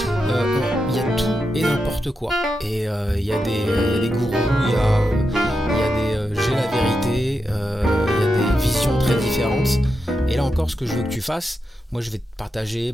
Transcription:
X:1
M:3/4
L:1/8
Q:"Swing" 1/4=177
K:Bb
V:1 name="Tenor saxophone"
(3F E F _G D C _A, | A,2 z F D z | z F D z3 | [K:Eb] z D C B,3 |
z E _D _C3 | z F E D3 | z G _F E3 | z4 B G |
_G F E D C B, | A,4 z2 | z6 |]
V:2 name="Hollow-body jazz guitar"
z4 [_G,B,C]2 | [F,A,D]2 [F,A,D]3 z | z6 | [K:Eb] z4 [G,DF]2 |
[G,_CF] z2 [G,CF] z2 | [F,B,E] z2 [F,B,E] z2 | z4 [E,G,_D]2 | z4 [A,CGB]2 |
z [_G,B,C] z3 [F,A,C] | z4 z [F,_CE]- | [F,_CE]2 z2 [E,=A,=C]2 |]
V:3 name="Baritone saxophone" clef=bass
(3_A, _G, A, B, F, E, C, | D,2 z A, F, z | z6 | [K:Eb] z F,, E,, D,,3 |
z G,, F,, F,,3 | z A,, G,, F,,3 | z B,, G,, G,,3 | z4 E, B,, |
B,, A,, _G,, F,, E,, D,, | C,,4 z2 | z6 |]
V:4 name="Upright bass" clef=bass
_A,,,4- A,,, z | B,,,6 | z6 | [K:Eb] E,, z F,,2 E,,2 |
_D,,2 _C,,2 A,,,2 | C,, z _D,,2 =D,,2 | E,,2 B,,2 G,,2 | A,,2 F,,2 E,,2 |
A,,,2 (3B,,, A,,, _G,,, C,,2 | _D,,2 C,,2 F,,2 | _D,,2 E,, z F,,2 |]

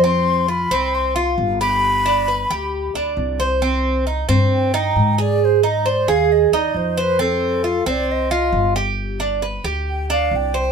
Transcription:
X:1
M:4/4
L:1/8
Q:1/4=134
K:Cm
V:1 name="Flute"
c'2 =b2 c'2 z b- | =b6 z2 | z4 g3 d | c e d f e d c =B |
=A3 d e3 z | z4 g f g2 |]
V:2 name="Cuban tres"
C2 F C2 F2 G- | G D =B G2 D2 c | C2 E C2 E2 A- | A E c A2 E2 c |
C2 F C2 F2 G- | G D =B G2 D2 c |]
V:3 name="Upright bass" clef=bass
F,,3 C,,3 G,,,2- | G,,,3 D,,2 D,, C,,2- | C,,3 G,,3 A,,2- | A,,3 E,,2 E,, F,,2- |
F,,3 C,,3 G,,,2- | G,,,3 D,,3 C,,2 |]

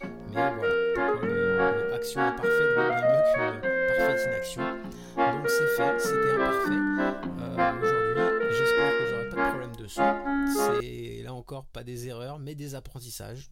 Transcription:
X:1
M:2/4
L:1/16
Q:"Swing" 1/4=100
K:Bbm
V:1 name="Clarinet"
z4 B2 F A | B6 z2 | B3 f e2 d2 | c6 z2 |
z4 B2 B2 | =A2 =G2 =D3 z | z4 =A2 A2 | B6 z2 |
[K:Db] z4 D2 A2 |]
V:2 name="Accordion"
z2 [B,DF]2 z2 [B,DF]2 | z2 [B,DG]2 z2 [B,DG]2 | z2 [B,EG]2 z2 [B,EG]2 | z2 [=A,CF]2 z2 [A,CF]2 |
z2 [B,DF]2 z2 [B,DF]2 | z2 [=G,C=E]2 z2 [G,CE]2 | z2 [B,CF]2 z2 [=A,CF]2 | z2 [B,DF]2 z2 [B,DF]2 |
[K:Db] z2 [A,DF]2 z2 [A,DF]2 |]
V:3 name="Upright bass" clef=bass
B,,,4 F,,4 | G,,,4 =D,,4 | E,,4 E,,4 | F,,4 F,,4 |
B,,,4 F,,4 | C,,4 =G,,4 | F,,4 F,,4 | B,,,4 C,,4 |
[K:Db] z8 |]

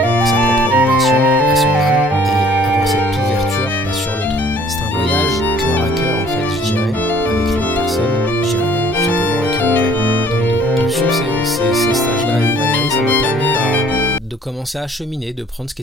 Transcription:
X:1
M:3/4
L:1/16
Q:1/4=90
K:Gm
V:1 name="Violin"
d4 c8 | B4 A B c2 d e =e2 | [K:Dm] f g a2 b c'2 b a g g2 | f d e d e f d2 e f c2 |
d e f2 g a2 g f _e e2 | d B c B c d B2 c d e2 | [K:Gm] f g a c' b c' a b a g g2 |]
V:2 name="Flute"
f g a2 b c' a b a2 ^f2 | g8 z4 | [K:Dm] z4 G8 | F4 A4 G4 |
F4 B4 A4 | B4 G2 z2 F4 | [K:Gm] D4 G4 A4 |]
V:3 name="Pipe organ"
z d G d z c e c z c d c | z d g d B g d B g d B g | [K:Dm] z4 [DFA]4 [^CEA]4 | z4 [DFA]4 [DFA]4 |
z4 [DFB]4 [CFA]4 | z4 [DFB]4 [DFB]4 | [K:Gm] z4 [DGB]4 [EA]4 |]
V:4 name="Pipe organ" clef=bass
B,,4 C,4 D,4 | G,,8- G,,2 z2 | [K:Dm] D,,2 E,,2 F,,2 D,,2 E,,2 E,2 | D,2 A,,2 F,,2 D,,2 F,,2 A,,2 |
B,,2 D,2 F,2 D,2 C,2 A,,2 | B,,2 C,2 E,2 D,2 B,,2 C,2 | [K:Gm] B,,2 D,2 C,2 D,2 C,2 C,,2 |]
V:5 name="Cello" clef=bass
B,,4 C,4 D,4 | G,,8- G,,2 z2 | [K:Dm] D,,2 E,,2 F,,2 D,,2 E,,2 E,2 | D,2 A,,2 F,,2 D,,2 F,,2 A,,2 |
B,,2 D,2 F,2 D,2 C,2 A,,2 | B,,2 C,2 E,2 D,2 B,,2 C,2 | [K:Gm] B,,2 D,2 C,2 D,2 C,2 C,,2 |]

